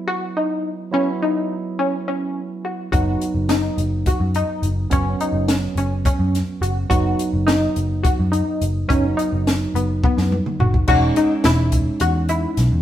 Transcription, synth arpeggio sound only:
0.07 0.24 F#4 medium
0.37 0.69 D#4 medium
0.94 1.10 C#4 medium
1.22 1.55 D#4 medium
1.79 1.95 C#4 medium
2.08 2.40 C#4 medium
2.65 2.81 F#4 medium
2.92 3.25 F#4 medium
3.49 3.82 D#4 medium
4.07 4.23 F#4 medium
4.36 4.68 D#4 medium
4.92 5.09 C#4 medium
5.21 5.53 D#4 medium
5.78 5.94 C#4 medium
6.06 6.38 C#4 medium
6.62 6.78 F#4 medium
6.90 7.22 F#4 medium
7.47 7.79 D#4 medium
8.03 8.20 F#4 medium
8.32 8.64 D#4 medium
8.89 9.05 C#4 medium
9.17 9.50 D#4 medium
9.75 9.91 B3 medium
10.04 10.36 B3 medium
10.60 10.76 F#4 medium
10.88 11.05 F#4 loud
11.17 11.33 D#4 medium
11.45 11.77 E4 medium
12.01 12.17 F#4 medium
12.29 12.62 E4 medium

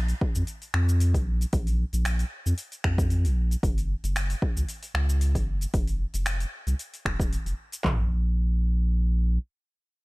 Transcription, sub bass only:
0.00 0.14 A#1 loud
0.36 0.43 F2 medium
0.74 1.16 F2 loud
1.14 1.45 A#1 loud
1.53 1.85 A#1 loud
1.93 2.24 A#1 loud
2.46 2.54 F2 medium
2.84 3.26 F2 loud
3.25 3.56 A#1 medium
3.63 3.95 F#1 loud
4.04 4.35 F#1 loud
4.56 4.64 C#2 medium
4.94 5.36 C#2 loud
5.35 5.66 F#1 medium
5.74 6.05 F1 loud
6.14 6.45 F1 loud
6.67 6.75 C2 medium
7.05 7.37 D#1 loud
7.46 7.53 F1 medium
7.84 9.38 A#1 medium

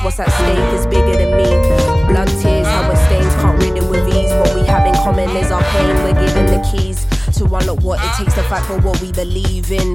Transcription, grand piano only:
0.39 0.54 F3 medium
0.39 0.54 F4 medium
0.39 0.55 F5 medium
0.57 0.88 A#3 medium
0.57 0.88 A#4 medium
0.57 0.88 D5 medium
0.95 1.25 A#3 medium
0.95 1.26 A#4 medium
0.95 1.26 D5 medium
1.32 1.63 A#3 medium
1.32 1.63 A#4 medium
1.32 1.63 D5 medium
1.70 2.00 D#3 medium
1.70 2.00 D#4 medium
1.70 2.01 D#5 medium
2.07 2.38 G3 medium
2.07 2.38 G4 medium
2.07 2.38 A#4 medium
2.44 2.75 D#3 medium
2.44 2.75 D#4 medium
2.44 2.75 D#5 medium
2.82 3.12 D#3 medium
2.82 3.12 D#4 medium
2.82 3.12 D#5 medium
3.19 3.34 D3 medium
3.19 3.34 D4 medium
3.19 3.34 D5 medium
3.37 3.53 D3 medium
3.37 3.53 D4 medium
3.37 3.53 D5 medium
3.57 3.87 F#3 medium
3.57 3.87 F#4 medium
3.57 3.87 A4 medium
3.93 4.24 F#3 medium
3.93 4.24 F#4 medium
3.93 4.24 A4 medium
4.30 4.61 F#3 medium
4.30 4.61 F#4 medium
4.30 4.61 A4 medium
4.68 4.98 D3 medium
4.68 4.98 D4 medium
4.68 4.99 D5 medium
5.04 5.35 G3 medium
5.04 5.35 G4 medium
5.04 5.36 A#4 medium
5.41 5.72 D3 medium
5.41 5.73 D4 medium
5.41 5.73 D5 medium
5.79 6.10 D3 medium
5.79 6.10 D4 medium
5.79 6.10 D5 medium
6.16 6.32 D3 medium
6.16 6.32 D4 medium
6.16 6.32 D5 medium
6.35 6.52 G3 medium
6.35 6.52 D4 medium
6.35 6.53 G4 medium
6.35 6.53 A#4 medium
6.35 6.53 D5 medium
6.35 6.53 G5 loud

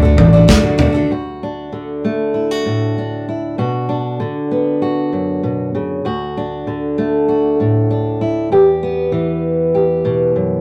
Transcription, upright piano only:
0.00 0.15 D4 medium
0.00 0.34 F#4 medium
0.00 0.64 A4 medium
0.17 0.47 D4 medium
0.33 0.95 D5 medium
0.48 0.76 D4 medium
0.63 1.10 F#4 medium
0.78 1.10 D4 medium
0.94 1.10 A4 medium

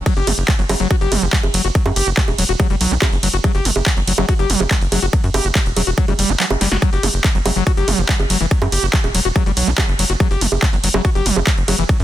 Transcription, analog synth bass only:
0.17 0.23 F#1 medium
0.27 0.33 F#1 loud
0.38 0.44 F#1 medium
0.59 0.65 G1 medium
0.69 0.76 F#1 loud
0.80 0.86 F#1 medium
1.01 1.07 F#1 medium
1.12 1.18 F#1 loud
1.22 1.28 F#1 medium
1.43 1.50 F#1 medium
1.54 1.60 F#1 loud
1.65 1.71 F#1 loud
1.86 1.92 F#2 medium
1.96 2.02 F#1 loud
2.07 2.13 F#1 loud
2.28 2.34 E1 medium
2.38 2.45 E1 loud
2.49 2.55 E1 medium
2.70 2.76 F#1 medium
2.81 2.87 B1 loud
2.91 2.97 B1 medium
3.12 3.19 F#1 medium
3.23 3.29 F#1 loud
3.34 3.40 F#1 loud
3.55 3.61 F#1 medium
3.65 3.71 F#1 loud
3.76 3.82 F#1 medium
3.97 4.03 G1 medium
4.08 4.14 F#1 loud
4.18 4.24 F#1 medium
4.39 4.45 F#1 medium
4.50 4.56 F#1 loud
4.60 4.66 F#1 medium
4.81 4.88 F#1 medium
4.92 4.98 F#1 loud
5.03 5.09 F#1 medium
5.24 5.30 F#2 medium
5.34 5.40 F#1 loud
5.45 5.51 F#1 medium
5.66 5.72 E1 medium
5.77 5.83 E1 loud
5.87 5.93 E1 loud
6.08 6.14 F#1 medium
6.19 6.25 F#1 loud
6.29 6.35 F#1 loud
6.51 6.57 F#1 medium
6.61 6.67 F#1 loud
6.72 6.78 F#1 medium
6.93 6.99 F#1 medium
7.03 7.09 F#1 loud
7.14 7.20 F#1 medium
7.35 7.41 G1 medium
7.46 7.52 F#1 loud
7.56 7.62 F#1 loud
7.77 7.83 F#1 medium
7.88 7.94 F#1 loud
7.98 8.05 F#1 medium
8.20 8.26 F#1 medium
8.30 8.36 F#1 loud
8.41 8.47 F#1 loud
8.62 8.68 F#2 medium
8.72 8.78 F#1 loud
8.83 8.89 F#1 medium
9.04 9.10 E1 medium
9.15 9.21 E1 loud
9.25 9.31 E1 loud
9.46 9.52 F#1 medium
9.57 9.63 B1 loud
9.67 9.74 B1 medium
9.89 9.95 F#1 medium
9.99 10.05 F#1 loud
10.10 10.16 F#1 medium
10.31 10.37 F#1 medium
10.41 10.47 F#1 loud
10.52 10.58 F#1 loud
10.73 10.79 G1 medium
10.84 10.90 F#1 loud
10.94 11.00 F#1 loud
11.15 11.21 F#1 medium
11.26 11.32 F#1 loud
11.36 11.43 F#1 loud
11.58 11.64 F#1 medium
11.68 11.74 F#1 loud
11.79 11.85 F#1 medium
12.00 12.04 F#2 medium

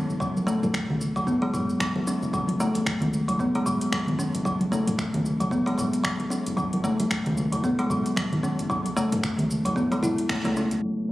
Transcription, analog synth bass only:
0.09 0.43 F#1 loud
0.47 0.59 F#1 medium
0.89 1.09 C#2 loud
1.16 1.50 F#1 loud
1.53 1.66 F#1 medium
1.95 2.04 F#1 medium
2.22 2.56 F#1 loud
2.60 2.72 F#1 loud
3.02 3.22 C#2 loud
3.28 3.62 F#1 loud
3.66 3.78 F#1 medium
4.08 4.16 F#1 medium
4.34 4.68 F#1 loud
4.72 4.84 F#1 loud
5.14 5.34 C#2 loud
5.41 5.74 F#1 loud
5.78 5.90 F#1 medium
6.20 6.29 F#1 medium
6.47 6.81 F#1 loud
6.84 6.96 F#1 loud
7.26 7.46 C#2 loud
7.53 7.87 F#1 medium
7.91 8.03 F#1 medium
8.33 8.41 F#1 medium
8.60 8.93 F#1 loud
8.97 9.09 F#1 loud
9.39 9.59 C#2 loud
9.66 9.99 F#1 loud
10.04 10.15 F#1 loud
10.45 10.65 C#2 medium
10.72 10.80 F#1 medium
10.83 11.12 F#1 medium

